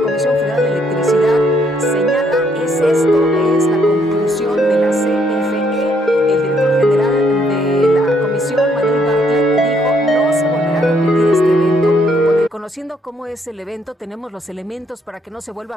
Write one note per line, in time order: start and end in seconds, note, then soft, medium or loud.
0.00 2.08 D3 medium
0.00 2.08 D4 medium
0.00 2.08 E5 medium
0.08 0.59 C#5 loud
0.26 2.79 F#4 loud
0.48 2.79 C#5 medium
0.58 1.09 B4 loud
1.08 1.84 A4 loud
1.83 2.10 B4 medium
2.08 3.83 E3 medium
2.08 2.34 C#5 loud
2.20 3.83 E4 medium
2.24 4.75 G#4 medium
2.28 3.83 F#5 medium
2.33 2.82 B4 loud
2.54 4.75 D#5 medium
2.83 3.09 A#4 medium
3.08 3.34 G#4 medium
3.33 3.85 F#4 medium
3.83 6.08 G#3 loud
3.83 4.59 G#4 medium
4.00 6.79 A#4 medium
4.00 7.83 C5 medium
4.04 6.79 D#4 medium
4.32 6.79 G5 medium
4.58 5.08 C5 loud
6.08 7.83 C#3 medium
6.08 6.59 A#4 loud
6.25 7.83 C#4 loud
6.58 6.84 C5 loud
6.69 7.83 D#5 medium
6.69 7.83 F5 medium
6.83 7.84 G#4 loud
7.83 10.08 D3 medium
7.83 8.07 A4 medium
7.98 10.08 D4 medium
8.08 8.59 B4 loud
8.08 10.79 C#5 medium
8.40 10.08 E5 medium
8.56 8.85 C#5 loud
8.56 11.83 F#5 medium
8.83 9.59 A4 loud
9.58 10.07 E5 loud
10.08 11.83 E3 loud
10.08 10.79 D#5 loud
10.24 11.83 E4 medium
10.34 12.48 G#4 medium
10.58 12.48 D#5 medium
10.83 10.94 B4 loud
11.08 11.31 G#4 loud
11.33 11.79 F#4 loud
11.83 12.48 G#3 medium
11.83 12.10 G#4 medium
11.98 12.48 D#4 medium
11.98 12.48 A#4 medium
12.08 12.48 A#4 loud
12.36 12.48 C5 medium
12.42 12.48 G5 medium